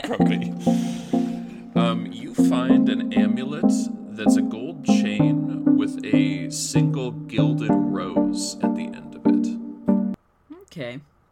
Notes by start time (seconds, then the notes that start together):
0.19 F3 A#3 C4
0.66 F3 A#3 C4
1.13 F3 A#3 C4
1.75 F3 A#3 C4
2.38 F3 A#3 C4
2.69 G#3 A#3 C4
3.16 G#3 A#3 C4
3.63 G#3 A#3 C4
4.26 G#3 A#3 C4
4.88 G#3 A#3 C4
5.19 D#3 C4 D4
5.66 D#3 C4 D4
6.13 D#3 C4 D4
6.75 D#3 C4 D4
7.38 D#3 C4 D4
7.69 G3 A#3 D4
8.16 G3 A#3 D4
8.63 G3 A#3 D4
9.25 G3 A#3 D4
9.88 G3 A#3 D4